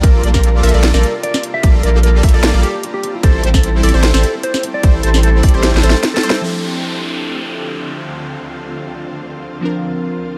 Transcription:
Already playing: ambient pad A#3 F4, harp C4 F4
0.03 sub bass A#1, supersaw synth G3 A#3 F4 A4, ambient pad G3, harp D4, clean electric guitar A#4, synth pluck D5, kick, closed hi-hat
0.14 harp F4
0.23 sub bass A#1, supersaw synth G3 A#3 F4 A4 D5, synth pluck D5, closed hi-hat
0.34 harp G4, clean electric guitar A#4, kick, snare
0.43 harp D4, closed hi-hat
0.63 sub bass A#1, supersaw synth G3 A#3 F4 A4 E5, harp D4, clean electric guitar A#4, synth pluck E5, open hi-hat
0.69 closed hi-hat
0.74 sub bass A#1, supersaw synth G3 A#3 F4 A4 D5, harp F4, synth pluck D5
0.83 snare, closed hi-hat
0.94 sub bass A#1, supersaw synth G3 A#3 F4 A4 D5, harp G4, clean electric guitar A#4, synth pluck D5, snare
1.03 harp D4, closed hi-hat
1.23 harp D4, clean electric guitar D5, closed hi-hat
1.34 harp F4, snare
1.43 closed hi-hat
1.54 harp G4, clean electric guitar E5
1.63 sub bass A#1, supersaw synth G3 A#3 F4 A4 D5, harp D4, synth pluck D5, kick, closed hi-hat
1.83 sub bass A#1, supersaw synth G3 A#3 F4 A4 D5, harp D4, clean electric guitar A#4, synth pluck D5, closed hi-hat
1.94 harp F4
2.03 clean electric guitar A#4, closed hi-hat
2.14 harp G4
2.23 sub bass A#1, harp D4, supersaw synth F4 A4 E5, synth pluck E5, kick, open hi-hat
2.29 closed hi-hat
2.34 sub bass A#1, supersaw synth G3 A#3 F4 A4 D5, clean electric guitar A4, synth pluck D5
2.43 harp D4, snare, closed hi-hat
2.54 sub bass A#1, supersaw synth G3 A#3 F4 A4 D5, harp F4, synth pluck D5
2.63 clean electric guitar G4, closed hi-hat
2.74 harp G4
2.83 harp D4, closed hi-hat
2.94 clean electric guitar G4
3.03 ambient pad A3 C4 G4, harp C4, closed hi-hat
3.14 harp E4
3.23 sub bass A1, supersaw synth G3 C4 E4 A4 C5, clean electric guitar A4, synth pluck C5, kick, closed hi-hat
3.34 harp G4
3.43 sub bass A1, supersaw synth G3 C4 E4 A4 C5, harp C4, synth pluck C5, closed hi-hat
3.54 clean electric guitar A4, kick, snare
3.63 harp C4, closed hi-hat
3.74 harp E4
3.83 sub bass A1, supersaw synth G3 C4 E4 A4 D5, clean electric guitar A4, synth pluck D5, open hi-hat
3.89 closed hi-hat
3.94 sub bass A1, supersaw synth G3 C4 E4 A4 C5, harp G4, synth pluck C5
4.03 harp C4, snare, closed hi-hat
4.14 sub bass A1, supersaw synth G3 C4 E4 A4 C5, clean electric guitar A4, synth pluck C5, snare
4.23 harp C4, closed hi-hat
4.34 harp E4
4.43 clean electric guitar C5, closed hi-hat
4.54 harp G4, snare
4.63 harp C4, closed hi-hat
4.74 clean electric guitar D5
4.83 sub bass A1, supersaw synth G3 C4 E4 A4 C5, synth pluck C5, kick, closed hi-hat
4.94 harp E4
5.03 sub bass A1, supersaw synth G3 C4 E4 A4 C5, clean electric guitar A4, synth pluck C5, closed hi-hat
5.14 harp G4, snare
5.23 harp C4, clean electric guitar A4, closed hi-hat
5.43 sub bass A1, supersaw synth G3 C4 E4 A4 D5, harp C4, synth pluck D5, kick, open hi-hat
5.49 closed hi-hat
5.54 sub bass A1, supersaw synth G3 C4 E4 A4 C5, harp E4, clean electric guitar G4, synth pluck C5
5.63 snare, closed hi-hat
5.74 sub bass A1, supersaw synth G3 C4 E4 A4 C5, harp G4, synth pluck C5, snare
5.83 sub bass A1, supersaw synth G3 C4 E4 A4 C5, harp C4, clean electric guitar A4, synth pluck C5, closed hi-hat
5.90 snare
6.03 harp C4, snare, closed hi-hat
6.14 harp E4, clean electric guitar A4, snare
6.23 supersaw synth G3 C4 E4 A4 C5, synth pluck C5, closed hi-hat
6.30 harp G4, snare
6.41 ambient pad D2 D3 C4 F4, synth keys F3 C4 D4, downlifter
6.45 synth keys A4
9.61 ambient pad C3 A#3 D4, synth keys F3 C4 D4
9.65 synth keys A#4

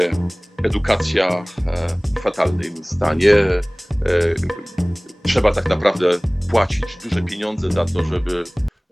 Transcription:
0.01 open hi-hat
0.12 fretless electric bass F2, low conga, shaker
0.30 open hi-hat, shaker
0.43 shaker
0.59 fretless electric bass F1, cross-stick
0.70 kick, shaker
0.88 open hi-hat, shaker
1.00 fretless electric bass D#2, cross-stick, shaker
1.29 low conga, shaker
1.46 open hi-hat, shaker
1.58 fretless electric bass F1, kick, shaker
1.76 open hi-hat
1.88 shaker
2.04 fretless electric bass F1, kick, open hi-hat, shaker
2.16 cross-stick, shaker
2.34 open hi-hat
2.45 fretless electric bass F2, low conga, shaker
2.63 open hi-hat, shaker
2.76 shaker
2.91 fretless electric bass F1
3.04 low conga, shaker
3.21 open hi-hat, shaker
3.32 fretless electric bass D#2, cross-stick, shaker
3.50 kick
3.63 shaker
3.79 open hi-hat, shaker
3.91 fretless electric bass F1, kick, shaker
4.08 open hi-hat
4.21 shaker
4.37 fretless electric bass F1, open hi-hat, shaker
4.50 cross-stick, shaker
4.66 open hi-hat
4.78 fretless electric bass F2, low conga, shaker
4.96 open hi-hat, shaker
5.09 shaker
5.25 fretless electric bass F1, cross-stick, open hi-hat, low conga
5.37 kick, shaker
5.54 open hi-hat, shaker
5.66 fretless electric bass D#2, cross-stick, shaker
5.95 low conga, shaker
6.12 open hi-hat, shaker
6.24 fretless electric bass F1, kick, shaker
6.41 open hi-hat
6.54 shaker
6.70 fretless electric bass F1, kick, open hi-hat, shaker
6.83 cross-stick, shaker
7.00 open hi-hat
7.12 fretless electric bass F2, low conga, shaker
7.29 open hi-hat, shaker
7.42 shaker
7.58 fretless electric bass F1
7.70 low conga, shaker
7.87 open hi-hat, shaker
7.99 fretless electric bass D#2, cross-stick, shaker
8.16 kick
8.29 shaker
8.45 open hi-hat, shaker
8.57 fretless electric bass F1, kick, shaker

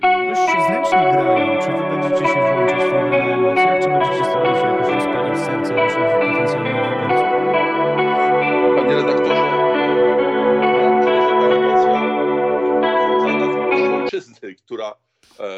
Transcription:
0.03 ambient pad D2 D3 F#3 E4 C#5, clean electric guitar F#4
0.47 clean electric guitar E4
0.92 clean electric guitar F#4
1.36 clean electric guitar D4
1.81 ambient pad F#4
2.24 clean electric guitar E4
2.68 clean electric guitar D4
3.12 clean electric guitar C#4
3.56 ambient pad G3 E4 B4, clean electric guitar F#4
4.00 clean electric guitar E4
4.45 clean electric guitar F#4
4.89 clean electric guitar D4
5.77 clean electric guitar E4
6.21 clean electric guitar D4
6.65 clean electric guitar C4
7.09 ambient pad A3 F#4, clean electric guitar F#4
7.53 clean electric guitar E4
7.98 clean electric guitar F#4
8.42 clean electric guitar D4
9.30 clean electric guitar E4
9.74 clean electric guitar D4
10.18 clean electric guitar C#4
10.62 clean electric guitar F#4
11.07 clean electric guitar E4
11.51 clean electric guitar F#4
11.95 clean electric guitar D4
12.83 clean electric guitar E4
13.27 clean electric guitar D4
13.71 clean electric guitar C#4

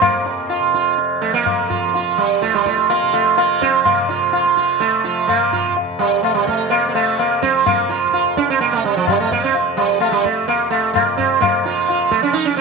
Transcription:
Already playing: tanpura C3 F3
0.00 tanpura F2, sitar A#3, tabla na, tabla ge
0.26 tabla te
0.49 sitar F4, tabla na
0.60 tanpura C3
0.74 sitar F4, tabla ke
0.98 tabla te
1.20 tanpura F3, sitar A3, tabla te
1.34 sitar A#3
1.46 tabla na, tabla ge
1.70 sitar F4, tabla ge
1.81 tanpura F3
1.94 sitar F4, tabla tin
2.18 sitar G3, tabla na
2.42 tanpura F2, sitar A3 F4, tabla te
2.54 sitar G3, tabla te
2.66 sitar A3 F4, tabla ke
2.78 tabla te
2.89 sitar A#3 F4, tabla na
3.03 tanpura C3
3.13 sitar A3 F4, tabla na
3.37 sitar A#3 F4, tabla na
3.61 tanpura F3, sitar C4 F4, tabla ke
3.85 tanpura C3, sitar A#3, tabla na, tabla ge
4.09 sitar F4, tabla te
4.32 sitar F4, tabla na
4.45 tanpura F3
4.57 sitar F4, tabla ke
4.80 sitar A3, tabla te
5.04 tanpura F3, sitar F4, tabla te
5.28 sitar A3, tabla na, tabla ge
5.39 sitar A#3
5.52 sitar F4, tabla ge
5.66 tanpura F2
5.77 tabla tin
5.99 sitar G3, tabla na
6.23 tanpura C3, sitar A3, tabla na
6.34 sitar G3
6.47 sitar A3, tabla ke
6.70 sitar A#3, tabla na
6.85 tanpura F3, sitar A#3
6.95 sitar A3, tabla na
7.19 sitar A#3, tabla na
7.42 tanpura F3, sitar C4, tabla ke
7.66 sitar A#3, tabla na, tabla ge
7.89 sitar F4, tabla te
8.04 tanpura F2
8.13 sitar F4, tabla na
8.37 sitar C#4, tabla ke
8.50 sitar C4
8.60 tanpura C3, sitar A#3, tabla te
8.73 sitar A3
8.84 sitar G3, tabla te
8.96 sitar F3
9.07 sitar G3, tabla na, tabla ge
9.20 tanpura F3, sitar A3
9.31 sitar A#3, tabla ge
9.44 sitar C4
9.55 tabla tin
9.77 sitar G3, tabla na
9.82 tanpura F3
10.00 sitar A3, tabla na
10.09 sitar G3 A3
10.24 sitar A3, tabla ke
10.42 tanpura F2
10.48 sitar A#3, tabla na
10.70 sitar A3, tabla na
10.93 sitar A#3, tabla na, tabla ge
11.01 tanpura C3
11.17 sitar C4, tabla ge
11.40 sitar A#3, tabla na, tabla ge
11.59 tanpura F3
11.65 sitar F4, tabla te
11.88 sitar F4, tabla na
12.11 sitar A3, tabla ke
12.19 tanpura F3, sitar C#4
12.33 sitar D#4, tabla te
12.45 sitar C#4
12.57 sitar C4

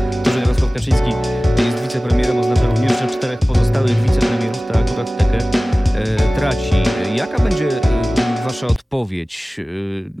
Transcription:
Already playing: upright bass G1, grand piano G3 B3 C#4 F#4
0.12 closed hi-hat
0.25 snare, closed hi-hat
0.45 kick, closed hi-hat
0.58 kick, closed hi-hat
0.78 upright bass A#1, closed hi-hat
0.91 upright bass B1, grand piano A3 C#4 D4 F#4, clean electric guitar A4, kick, closed hi-hat
1.11 closed hi-hat
1.24 closed hi-hat
1.43 upright bass A1, grand piano A3 C#4 D4 F#4, kick, closed hi-hat
1.57 snare, closed hi-hat
1.77 closed hi-hat
1.90 closed hi-hat
2.10 upright bass B1, grand piano A3 C#4 D4 F#4, kick, closed hi-hat
2.23 clean electric guitar F#4, closed hi-hat
2.43 closed hi-hat
2.55 upright bass A1, grand piano A3 C#4 D4 F#4, clean electric guitar E4, kick, closed hi-hat
2.76 closed hi-hat
2.87 clean electric guitar F#4, snare, closed hi-hat
3.09 closed hi-hat
3.22 closed hi-hat
3.41 upright bass G#1, kick, closed hi-hat
3.54 upright bass A1, grand piano G3 B3 C#4 F#4, kick, closed hi-hat
3.75 closed hi-hat
3.87 snare, closed hi-hat
4.08 upright bass G1, grand piano G3 B3 C#4 F#4, kick, closed hi-hat
4.21 snare, closed hi-hat
4.41 closed hi-hat
4.54 closed hi-hat
4.73 upright bass A1, grand piano G3 B3 C#4 F#4, kick, closed hi-hat
4.87 closed hi-hat
5.07 closed hi-hat
5.19 upright bass G1, grand piano G3 B3 C#4 F#4, kick, closed hi-hat
5.40 closed hi-hat
5.53 snare, closed hi-hat
5.73 kick, closed hi-hat
5.86 kick, closed hi-hat
6.05 upright bass A#1, closed hi-hat
6.17 upright bass B1, grand piano A3 C#4 D4 F#4, clean electric guitar A4, kick, closed hi-hat
6.38 closed hi-hat
6.51 closed hi-hat
6.71 upright bass A1, grand piano A3 C#4 D4 F#4, kick, closed hi-hat
6.85 snare, closed hi-hat
7.04 closed hi-hat
7.18 closed hi-hat
7.37 upright bass B1, grand piano A3 C#4 D4 F#4, kick, closed hi-hat
7.51 clean electric guitar F#4, closed hi-hat
7.70 closed hi-hat
7.83 upright bass A1, grand piano A3 C#4 D4 F#4, clean electric guitar E4, kick, closed hi-hat
8.04 closed hi-hat
8.16 clean electric guitar F#4, snare, closed hi-hat
8.36 closed hi-hat
8.49 closed hi-hat
8.69 upright bass G#1, kick, closed hi-hat

